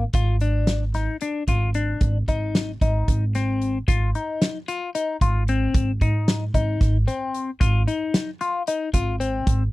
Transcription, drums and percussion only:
0.13 kick, closed hi-hat
0.40 closed hi-hat
0.67 snare, closed hi-hat
0.94 snare, closed hi-hat
1.21 closed hi-hat
1.48 kick, closed hi-hat
1.74 closed hi-hat
2.01 kick, closed hi-hat
2.28 kick, closed hi-hat
2.55 snare, closed hi-hat
2.81 kick, closed hi-hat
3.08 kick, closed hi-hat
3.35 snare, closed hi-hat
3.62 closed hi-hat
3.88 kick, closed hi-hat
4.15 closed hi-hat
4.42 snare, closed hi-hat
4.68 closed hi-hat
4.95 closed hi-hat
5.21 kick, closed hi-hat
5.48 closed hi-hat
5.74 kick, closed hi-hat
6.01 kick, closed hi-hat
6.28 snare, closed hi-hat
6.54 kick, closed hi-hat
6.81 kick, snare, closed hi-hat
7.08 closed hi-hat
7.34 closed hi-hat
7.61 kick, closed hi-hat
7.88 closed hi-hat
8.14 snare, closed hi-hat
8.41 closed hi-hat
8.67 closed hi-hat
8.94 kick, closed hi-hat
9.21 closed hi-hat
9.47 kick, closed hi-hat

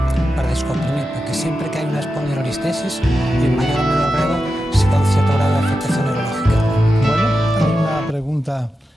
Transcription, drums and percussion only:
0.16 snare, ride
0.74 snare, ride
3.03 kick, crash
3.60 closed hi-hat
4.18 snare, closed hi-hat
4.74 kick, closed hi-hat
5.31 closed hi-hat
5.88 snare, closed hi-hat
6.45 kick, closed hi-hat
7.02 closed hi-hat
7.59 snare, closed hi-hat

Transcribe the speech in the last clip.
para descomprimir, porque siempre que hay una espondilolistesis, en mayor o menor grado, se da un cierto grado de afectación neurológica. Bueno, hay una pregunta